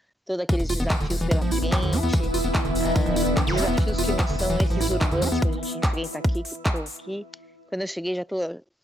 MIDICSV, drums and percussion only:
0, 0, Header, 1, 2, 480
1, 0, Start_track
1, 0, Tempo, 410959
1, 573, Time_signature, 4, 2, 24, 8
1, 9880, End_track
2, 0, Start_track
2, 0, Title_t, "Drums"
2, 573, Note_on_c, 9, 54, 55
2, 574, Note_on_c, 9, 36, 119
2, 574, Note_on_c, 9, 42, 70
2, 689, Note_off_c, 9, 54, 0
2, 690, Note_off_c, 9, 36, 0
2, 691, Note_off_c, 9, 42, 0
2, 694, Note_on_c, 9, 42, 42
2, 695, Note_on_c, 9, 54, 29
2, 809, Note_off_c, 9, 54, 0
2, 809, Note_on_c, 9, 54, 85
2, 810, Note_off_c, 9, 42, 0
2, 814, Note_on_c, 9, 46, 113
2, 926, Note_off_c, 9, 54, 0
2, 931, Note_off_c, 9, 46, 0
2, 933, Note_on_c, 9, 54, 38
2, 934, Note_on_c, 9, 42, 41
2, 1050, Note_off_c, 9, 54, 0
2, 1051, Note_off_c, 9, 42, 0
2, 1054, Note_on_c, 9, 36, 114
2, 1054, Note_on_c, 9, 39, 127
2, 1054, Note_on_c, 9, 42, 69
2, 1054, Note_on_c, 9, 54, 58
2, 1170, Note_off_c, 9, 36, 0
2, 1170, Note_off_c, 9, 39, 0
2, 1170, Note_off_c, 9, 42, 0
2, 1171, Note_off_c, 9, 54, 0
2, 1172, Note_on_c, 9, 54, 30
2, 1174, Note_on_c, 9, 42, 42
2, 1286, Note_off_c, 9, 54, 0
2, 1286, Note_on_c, 9, 54, 96
2, 1290, Note_off_c, 9, 42, 0
2, 1294, Note_on_c, 9, 46, 97
2, 1403, Note_off_c, 9, 54, 0
2, 1410, Note_off_c, 9, 46, 0
2, 1414, Note_on_c, 9, 42, 42
2, 1414, Note_on_c, 9, 54, 39
2, 1530, Note_off_c, 9, 42, 0
2, 1531, Note_off_c, 9, 54, 0
2, 1534, Note_on_c, 9, 36, 121
2, 1534, Note_on_c, 9, 42, 68
2, 1538, Note_on_c, 9, 54, 48
2, 1650, Note_off_c, 9, 42, 0
2, 1651, Note_off_c, 9, 36, 0
2, 1652, Note_off_c, 9, 54, 0
2, 1652, Note_on_c, 9, 54, 29
2, 1654, Note_on_c, 9, 42, 42
2, 1766, Note_off_c, 9, 54, 0
2, 1766, Note_on_c, 9, 54, 85
2, 1770, Note_off_c, 9, 42, 0
2, 1773, Note_on_c, 9, 46, 107
2, 1883, Note_off_c, 9, 54, 0
2, 1890, Note_off_c, 9, 46, 0
2, 1894, Note_on_c, 9, 42, 44
2, 1898, Note_on_c, 9, 54, 35
2, 2010, Note_off_c, 9, 42, 0
2, 2014, Note_off_c, 9, 54, 0
2, 2014, Note_on_c, 9, 36, 124
2, 2014, Note_on_c, 9, 39, 126
2, 2014, Note_on_c, 9, 42, 71
2, 2017, Note_on_c, 9, 54, 53
2, 2128, Note_off_c, 9, 54, 0
2, 2128, Note_on_c, 9, 54, 27
2, 2130, Note_off_c, 9, 36, 0
2, 2130, Note_off_c, 9, 39, 0
2, 2130, Note_off_c, 9, 42, 0
2, 2134, Note_on_c, 9, 42, 41
2, 2244, Note_off_c, 9, 54, 0
2, 2250, Note_on_c, 9, 54, 92
2, 2251, Note_off_c, 9, 42, 0
2, 2254, Note_on_c, 9, 46, 90
2, 2367, Note_off_c, 9, 54, 0
2, 2370, Note_off_c, 9, 46, 0
2, 2370, Note_on_c, 9, 54, 37
2, 2483, Note_off_c, 9, 54, 0
2, 2483, Note_on_c, 9, 54, 57
2, 2494, Note_on_c, 9, 36, 120
2, 2494, Note_on_c, 9, 42, 71
2, 2600, Note_off_c, 9, 54, 0
2, 2603, Note_on_c, 9, 54, 29
2, 2610, Note_off_c, 9, 36, 0
2, 2611, Note_off_c, 9, 42, 0
2, 2614, Note_on_c, 9, 42, 42
2, 2720, Note_off_c, 9, 54, 0
2, 2731, Note_off_c, 9, 42, 0
2, 2733, Note_on_c, 9, 46, 110
2, 2733, Note_on_c, 9, 54, 92
2, 2850, Note_off_c, 9, 46, 0
2, 2850, Note_off_c, 9, 54, 0
2, 2850, Note_on_c, 9, 54, 39
2, 2854, Note_on_c, 9, 42, 40
2, 2967, Note_off_c, 9, 54, 0
2, 2970, Note_off_c, 9, 42, 0
2, 2974, Note_on_c, 9, 36, 116
2, 2974, Note_on_c, 9, 39, 126
2, 2974, Note_on_c, 9, 42, 70
2, 2974, Note_on_c, 9, 54, 60
2, 3090, Note_off_c, 9, 36, 0
2, 3091, Note_off_c, 9, 39, 0
2, 3091, Note_off_c, 9, 42, 0
2, 3091, Note_off_c, 9, 54, 0
2, 3094, Note_on_c, 9, 42, 41
2, 3095, Note_on_c, 9, 54, 28
2, 3211, Note_off_c, 9, 42, 0
2, 3212, Note_off_c, 9, 54, 0
2, 3214, Note_on_c, 9, 46, 100
2, 3221, Note_on_c, 9, 54, 96
2, 3330, Note_off_c, 9, 46, 0
2, 3334, Note_on_c, 9, 42, 42
2, 3335, Note_off_c, 9, 54, 0
2, 3335, Note_on_c, 9, 54, 43
2, 3451, Note_off_c, 9, 42, 0
2, 3451, Note_off_c, 9, 54, 0
2, 3454, Note_on_c, 9, 36, 127
2, 3454, Note_on_c, 9, 42, 70
2, 3456, Note_on_c, 9, 54, 53
2, 3571, Note_off_c, 9, 36, 0
2, 3571, Note_off_c, 9, 42, 0
2, 3572, Note_off_c, 9, 54, 0
2, 3574, Note_on_c, 9, 42, 40
2, 3579, Note_on_c, 9, 54, 26
2, 3691, Note_off_c, 9, 42, 0
2, 3694, Note_off_c, 9, 54, 0
2, 3694, Note_on_c, 9, 46, 114
2, 3694, Note_on_c, 9, 54, 94
2, 3810, Note_off_c, 9, 46, 0
2, 3810, Note_off_c, 9, 54, 0
2, 3810, Note_on_c, 9, 54, 39
2, 3814, Note_on_c, 9, 42, 43
2, 3927, Note_off_c, 9, 54, 0
2, 3930, Note_off_c, 9, 42, 0
2, 3934, Note_on_c, 9, 36, 127
2, 3934, Note_on_c, 9, 39, 125
2, 3934, Note_on_c, 9, 42, 65
2, 3938, Note_on_c, 9, 54, 53
2, 4051, Note_off_c, 9, 36, 0
2, 4051, Note_off_c, 9, 39, 0
2, 4051, Note_off_c, 9, 42, 0
2, 4054, Note_off_c, 9, 54, 0
2, 4054, Note_on_c, 9, 42, 40
2, 4059, Note_on_c, 9, 54, 27
2, 4171, Note_off_c, 9, 42, 0
2, 4174, Note_on_c, 9, 46, 93
2, 4176, Note_off_c, 9, 54, 0
2, 4180, Note_on_c, 9, 54, 93
2, 4290, Note_off_c, 9, 46, 0
2, 4294, Note_off_c, 9, 54, 0
2, 4294, Note_on_c, 9, 42, 40
2, 4294, Note_on_c, 9, 54, 42
2, 4405, Note_off_c, 9, 54, 0
2, 4405, Note_on_c, 9, 54, 58
2, 4410, Note_off_c, 9, 42, 0
2, 4414, Note_on_c, 9, 36, 125
2, 4414, Note_on_c, 9, 42, 67
2, 4521, Note_off_c, 9, 54, 0
2, 4526, Note_on_c, 9, 54, 29
2, 4530, Note_off_c, 9, 36, 0
2, 4530, Note_off_c, 9, 42, 0
2, 4534, Note_on_c, 9, 42, 40
2, 4643, Note_off_c, 9, 54, 0
2, 4650, Note_off_c, 9, 42, 0
2, 4653, Note_on_c, 9, 54, 105
2, 4654, Note_on_c, 9, 46, 112
2, 4770, Note_off_c, 9, 46, 0
2, 4770, Note_off_c, 9, 54, 0
2, 4771, Note_on_c, 9, 54, 47
2, 4774, Note_on_c, 9, 42, 39
2, 4888, Note_off_c, 9, 54, 0
2, 4890, Note_off_c, 9, 42, 0
2, 4892, Note_on_c, 9, 54, 51
2, 4894, Note_on_c, 9, 36, 121
2, 4894, Note_on_c, 9, 39, 126
2, 4894, Note_on_c, 9, 42, 65
2, 5008, Note_off_c, 9, 54, 0
2, 5010, Note_off_c, 9, 36, 0
2, 5010, Note_off_c, 9, 39, 0
2, 5010, Note_off_c, 9, 42, 0
2, 5014, Note_on_c, 9, 42, 39
2, 5016, Note_on_c, 9, 54, 29
2, 5126, Note_off_c, 9, 54, 0
2, 5126, Note_on_c, 9, 54, 100
2, 5130, Note_off_c, 9, 42, 0
2, 5134, Note_on_c, 9, 46, 102
2, 5243, Note_off_c, 9, 54, 0
2, 5251, Note_off_c, 9, 46, 0
2, 5253, Note_on_c, 9, 54, 42
2, 5254, Note_on_c, 9, 42, 41
2, 5370, Note_off_c, 9, 54, 0
2, 5371, Note_off_c, 9, 42, 0
2, 5373, Note_on_c, 9, 54, 49
2, 5374, Note_on_c, 9, 36, 123
2, 5374, Note_on_c, 9, 42, 67
2, 5490, Note_off_c, 9, 36, 0
2, 5490, Note_off_c, 9, 54, 0
2, 5491, Note_off_c, 9, 42, 0
2, 5494, Note_on_c, 9, 42, 40
2, 5496, Note_on_c, 9, 54, 29
2, 5611, Note_off_c, 9, 42, 0
2, 5613, Note_off_c, 9, 54, 0
2, 5614, Note_on_c, 9, 46, 113
2, 5622, Note_on_c, 9, 54, 95
2, 5731, Note_off_c, 9, 46, 0
2, 5734, Note_on_c, 9, 42, 40
2, 5736, Note_off_c, 9, 54, 0
2, 5736, Note_on_c, 9, 54, 39
2, 5851, Note_off_c, 9, 42, 0
2, 5851, Note_off_c, 9, 54, 0
2, 5851, Note_on_c, 9, 54, 59
2, 5854, Note_on_c, 9, 36, 127
2, 5854, Note_on_c, 9, 39, 123
2, 5854, Note_on_c, 9, 42, 66
2, 5967, Note_off_c, 9, 54, 0
2, 5970, Note_off_c, 9, 36, 0
2, 5971, Note_off_c, 9, 39, 0
2, 5971, Note_off_c, 9, 42, 0
2, 5974, Note_on_c, 9, 42, 39
2, 5975, Note_on_c, 9, 54, 28
2, 6090, Note_off_c, 9, 42, 0
2, 6092, Note_off_c, 9, 54, 0
2, 6094, Note_on_c, 9, 46, 96
2, 6098, Note_on_c, 9, 54, 107
2, 6210, Note_off_c, 9, 46, 0
2, 6212, Note_off_c, 9, 54, 0
2, 6212, Note_on_c, 9, 54, 42
2, 6214, Note_on_c, 9, 42, 40
2, 6329, Note_off_c, 9, 54, 0
2, 6331, Note_off_c, 9, 42, 0
2, 6333, Note_on_c, 9, 36, 122
2, 6334, Note_on_c, 9, 42, 66
2, 6450, Note_off_c, 9, 36, 0
2, 6451, Note_off_c, 9, 42, 0
2, 6454, Note_on_c, 9, 42, 39
2, 6571, Note_off_c, 9, 42, 0
2, 6574, Note_on_c, 9, 46, 115
2, 6691, Note_off_c, 9, 46, 0
2, 6694, Note_on_c, 9, 42, 39
2, 6810, Note_off_c, 9, 42, 0
2, 6814, Note_on_c, 9, 36, 118
2, 6814, Note_on_c, 9, 39, 120
2, 6814, Note_on_c, 9, 42, 65
2, 6930, Note_off_c, 9, 36, 0
2, 6930, Note_off_c, 9, 39, 0
2, 6930, Note_off_c, 9, 42, 0
2, 6934, Note_on_c, 9, 42, 37
2, 7050, Note_off_c, 9, 42, 0
2, 7054, Note_on_c, 9, 46, 98
2, 7170, Note_off_c, 9, 46, 0
2, 7174, Note_on_c, 9, 42, 39
2, 7291, Note_off_c, 9, 42, 0
2, 7294, Note_on_c, 9, 36, 121
2, 7294, Note_on_c, 9, 42, 63
2, 7410, Note_off_c, 9, 36, 0
2, 7410, Note_off_c, 9, 42, 0
2, 7414, Note_on_c, 9, 42, 38
2, 7530, Note_off_c, 9, 42, 0
2, 7533, Note_on_c, 9, 46, 118
2, 7650, Note_off_c, 9, 46, 0
2, 7654, Note_on_c, 9, 42, 39
2, 7770, Note_off_c, 9, 42, 0
2, 7774, Note_on_c, 9, 36, 127
2, 7774, Note_on_c, 9, 39, 120
2, 7774, Note_on_c, 9, 42, 66
2, 7890, Note_off_c, 9, 36, 0
2, 7890, Note_off_c, 9, 39, 0
2, 7890, Note_off_c, 9, 42, 0
2, 7894, Note_on_c, 9, 42, 39
2, 8010, Note_off_c, 9, 42, 0
2, 8013, Note_on_c, 9, 46, 97
2, 8130, Note_off_c, 9, 46, 0
2, 8133, Note_on_c, 9, 42, 38
2, 8250, Note_off_c, 9, 42, 0
2, 9880, End_track
0, 0, End_of_file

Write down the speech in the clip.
todos aqueles desafios pela frente, uh, desafios que não são esses urbanos que a gente enfrenta aqui, que pô, aqui quando eu cheguei já estou